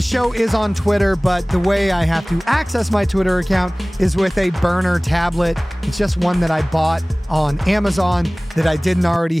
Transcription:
0.00 0.20 E2 loud
0.12 cross-stick medium
0.12 snare medium
0.12 cabasa soft
0.24 0.35 E1 loud
0.24 finger snap medium
0.24 open hi-hat loud
0.37 finger snap medium
0.37 closed hi-hat medium
0.37 cabasa medium
0.49 kick loud
0.49 cross-stick soft
0.49 clap loud
0.49 closed hi-hat medium
0.49 cabasa medium
0.62 0.97 E2 medium
0.62 closed hi-hat soft
0.62 cabasa soft
0.75 open hi-hat loud
0.88 closed hi-hat medium
0.88 cabasa medium
1.00 1.35 E1 loud
1.00 kick loud
1.00 cross-stick medium
1.00 closed hi-hat medium
1.00 cabasa medium
1.13 cabasa soft
1.26 open hi-hat loud
1.39 1.60 E1 loud
1.39 cross-stick soft
1.39 closed hi-hat medium
1.39 cabasa medium
1.51 kick loud
1.51 clap loud
1.51 closed hi-hat medium
1.51 cabasa medium
1.64 1.85 B1 medium
1.64 finger snap medium
1.64 cabasa soft
1.76 cross-stick medium
1.76 snare medium
1.76 open hi-hat loud
1.90 2.00 E1 loud
1.90 closed hi-hat medium
1.90 cabasa medium
2.02 kick loud
2.02 closed hi-hat medium
2.02 cabasa medium
2.15 cross-stick medium
2.15 snare medium
2.15 cabasa soft
2.27 2.38 E1 loud
2.27 finger snap medium
2.27 clap medium
2.27 open hi-hat loud
2.40 finger snap medium
2.40 closed hi-hat medium
2.40 cabasa medium
2.53 kick loud
2.53 cross-stick soft
2.53 clap loud
2.53 closed hi-hat medium
2.53 cabasa medium
2.66 3.00 E2 medium
2.66 closed hi-hat soft
2.66 cabasa soft
2.78 open hi-hat loud
2.91 closed hi-hat medium
2.91 cabasa medium
3.03 3.38 E1 loud
3.03 kick loud
3.03 cross-stick medium
3.03 closed hi-hat medium
3.03 cabasa medium
3.17 cabasa soft
3.29 open hi-hat loud
3.42 3.63 E1 loud
3.42 cross-stick soft
3.42 closed hi-hat medium
3.42 cabasa medium
3.54 kick loud
3.54 clap loud
3.54 closed hi-hat medium
3.54 cabasa medium
3.68 3.88 B1 medium
3.68 cabasa soft
3.80 cross-stick medium
3.80 snare medium
3.80 open hi-hat loud
3.93 4.03 E1 loud
3.93 closed hi-hat medium
3.93 cabasa medium
4.05 kick loud
4.05 closed hi-hat medium
4.05 cabasa medium
4.18 cross-stick medium
4.18 snare medium
4.18 cabasa soft
4.31 4.41 E1 loud
4.31 finger snap medium
4.31 open hi-hat loud
4.44 finger snap medium
4.44 closed hi-hat medium
4.44 cabasa medium
4.56 kick loud
4.56 cross-stick soft
4.56 clap loud
4.56 closed hi-hat medium
4.56 cabasa medium
4.69 5.04 E2 medium
4.69 closed hi-hat soft
4.69 cabasa soft
4.81 open hi-hat loud
4.95 closed hi-hat medium
4.95 cabasa medium
5.07 5.42 E1 loud
5.07 kick loud
5.07 cross-stick medium
5.07 closed hi-hat medium
5.07 cabasa medium
5.20 cabasa soft
5.32 open hi-hat loud
5.45 5.66 E1 loud
5.45 cross-stick soft
5.45 closed hi-hat medium
5.45 cabasa medium
5.58 kick loud
5.58 clap loud
5.58 closed hi-hat medium
5.58 cabasa medium
5.71 5.92 B1 medium
5.71 finger snap medium
5.71 cabasa soft
5.83 cross-stick medium
5.83 snare medium
5.83 open hi-hat loud
5.96 6.06 E1 loud
5.96 closed hi-hat medium
5.96 cabasa medium
6.08 kick loud
6.08 closed hi-hat medium
6.08 cabasa medium
6.22 cross-stick medium
6.22 snare medium
6.22 closed hi-hat soft
6.22 cabasa soft
6.34 6.45 E1 loud
6.34 finger snap medium
6.34 clap medium
6.34 open hi-hat loud
6.47 finger snap medium
6.47 closed hi-hat medium
6.47 cabasa medium
6.59 kick loud
6.59 cross-stick soft
6.59 clap loud
6.59 closed hi-hat medium
6.59 cabasa medium
6.72 7.07 E2 medium
6.72 closed hi-hat soft
6.72 cabasa soft
6.85 open hi-hat loud
6.98 closed hi-hat medium
6.98 cabasa medium
7.10 7.45 E1 loud
7.10 kick loud
7.10 cross-stick medium
7.10 closed hi-hat medium
7.10 cabasa medium
7.24 cabasa soft
7.36 open hi-hat loud
7.49 7.70 E1 loud
7.49 cross-stick soft
7.49 closed hi-hat medium
7.49 cabasa medium
7.61 kick loud
7.61 clap loud
7.61 closed hi-hat medium
7.61 cabasa medium
7.74 7.95 B1 loud
7.74 cabasa soft
7.86 cross-stick medium
7.86 snare medium
7.86 open hi-hat loud
8.00 8.34 E2 loud
8.00 closed hi-hat medium
8.00 cabasa medium
8.12 kick loud
8.12 closed hi-hat medium
8.12 cabasa medium
8.25 cross-stick medium
8.25 snare medium
8.25 cabasa soft
8.37 8.48 E1 loud
8.37 finger snap medium
8.37 open hi-hat loud
8.51 finger snap medium
8.51 closed hi-hat medium
8.51 cabasa medium
8.63 kick loud
8.63 cross-stick soft
8.63 clap loud
8.63 closed hi-hat medium
8.63 cabasa medium
8.76 9.10 E2 medium
8.76 closed hi-hat soft
8.76 cabasa soft
8.88 open hi-hat loud
9.01 closed hi-hat medium
9.01 cabasa medium

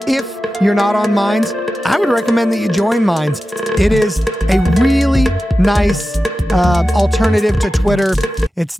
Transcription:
0.00 3.77 A#3 medium
0.00 3.77 F4 medium
0.00 3.77 A4 medium
0.00 0.61 E5 medium
0.00 3.78 E5 medium
0.00 closed hi-hat soft
0.10 closed hi-hat soft
0.19 cross-stick medium
0.19 closed hi-hat medium
0.44 cross-stick medium
0.55 3.77 C5 medium
0.55 0.81 F5 loud
0.55 closed hi-hat medium
0.80 1.31 E5 loud
0.80 cross-stick soft
0.80 closed hi-hat soft
1.04 cross-stick medium
1.04 closed hi-hat medium
1.13 3.77 D5 medium
1.29 1.56 D5 loud
1.43 cross-stick soft
1.43 closed hi-hat medium
1.46 cross-stick soft
1.50 1.78 C5 medium
1.50 cross-stick soft
1.59 cross-stick soft
1.62 cross-stick soft
1.68 cross-stick medium
1.68 closed hi-hat soft
1.75 3.24 D5 loud
1.75 closed hi-hat soft
1.83 closed hi-hat soft
1.93 closed hi-hat medium
2.03 cross-stick medium
2.10 cross-stick soft
2.17 cross-stick soft
2.17 cabasa medium
2.23 cross-stick soft
2.28 cross-stick medium
2.28 closed hi-hat medium
2.53 closed hi-hat medium
2.70 cross-stick soft
2.74 cross-stick soft
2.78 cross-stick soft
2.78 closed hi-hat medium
2.83 cross-stick soft
2.86 cross-stick soft
2.92 cross-stick medium
2.92 cabasa medium
3.17 closed hi-hat medium
3.27 cross-stick medium
3.41 closed hi-hat medium
3.41 cabasa soft
3.49 cross-stick soft
3.49 cabasa soft
3.56 cross-stick soft
3.56 cabasa medium
3.59 cross-stick soft
3.63 cross-stick medium
3.66 cross-stick medium
3.66 closed hi-hat medium
3.69 cross-stick medium
3.72 cross-stick medium
3.74 3.88 D2 loud
3.74 kick loud
3.74 cross-stick medium
3.74 closed hi-hat medium
3.91 high tom medium
3.96 closed hi-hat soft
4.02 cross-stick medium
4.02 closed hi-hat medium
4.16 4.25 A1 medium
4.16 closed hi-hat soft
4.16 cabasa medium
4.21 closed hi-hat soft
4.27 cross-stick loud
4.27 closed hi-hat loud
4.34 closed hi-hat soft
4.41 4.60 A1 medium
4.41 cross-stick medium
4.41 closed hi-hat soft
4.51 4.78 F#5 loud
4.51 closed hi-hat medium
4.65 4.74 D2 loud
4.65 cross-stick soft
4.65 closed hi-hat soft
4.65 high tom medium
4.68 cross-stick soft
4.73 5.16 D2 medium
4.73 cross-stick medium
4.76 5.77 E5 loud
4.76 cross-stick medium
4.76 closed hi-hat loud
4.81 cross-stick medium
4.85 cross-stick medium
4.90 closed hi-hat soft
5.01 closed hi-hat medium
5.15 5.27 A1 medium
5.15 kick loud
5.15 closed hi-hat soft
5.15 high tom medium
5.26 5.37 F#2 loud
5.26 cross-stick loud
5.26 closed hi-hat loud
5.40 closed hi-hat soft
5.51 kick loud
5.65 cross-stick medium
5.65 closed hi-hat soft
5.75 5.87 D2 loud
5.75 6.74 D5 loud
5.75 kick loud
5.75 closed hi-hat loud
5.89 cross-stick medium
5.89 closed hi-hat soft
5.89 high tom medium
6.00 closed hi-hat medium
6.14 6.23 A1 medium
6.14 closed hi-hat soft
6.14 cabasa medium
6.25 cross-stick loud
6.25 closed hi-hat loud
6.39 6.58 A1 medium
6.39 kick medium
6.39 closed hi-hat soft
6.50 cross-stick medium
6.50 closed hi-hat medium
6.64 6.72 D2 loud
6.64 closed hi-hat soft
6.64 high tom medium
6.75 7.15 D2 medium
6.75 7.45 F#5 loud
6.75 closed hi-hat loud
6.89 cross-stick medium
6.89 closed hi-hat soft
6.89 cabasa medium
7.00 closed hi-hat medium
7.13 7.26 A1 medium
7.13 cross-stick medium
7.13 closed hi-hat soft
7.24 7.35 F#2 loud
7.24 cross-stick loud
7.24 closed hi-hat loud
7.38 cabasa medium
7.49 kick medium
7.49 cross-stick soft
7.49 closed hi-hat soft
7.52 kick medium
7.52 cross-stick soft
7.55 kick loud
7.55 cross-stick soft
7.57 cross-stick soft
7.60 cross-stick soft
7.63 cross-stick medium
7.63 closed hi-hat soft
7.74 7.85 B1 loud
7.74 kick loud
7.74 cross-stick medium
7.74 closed hi-hat medium
7.88 closed hi-hat soft
7.88 high tom medium
7.99 closed hi-hat soft
8.02 closed hi-hat soft
8.06 closed hi-hat soft
8.09 closed hi-hat soft
8.13 8.21 F#1 medium
8.13 closed hi-hat soft
8.13 cabasa medium
8.15 cross-stick medium
8.15 closed hi-hat medium
8.18 closed hi-hat medium
8.21 cross-stick loud
8.21 closed hi-hat medium
8.23 closed hi-hat loud
8.37 8.47 A1 medium
8.37 closed hi-hat soft
8.39 cross-stick medium
8.39 closed hi-hat soft
8.44 closed hi-hat soft

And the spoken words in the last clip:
if you're not on Minds, I would recommend that you join Minds. It is a really nice uh, alternative to Twitter. It's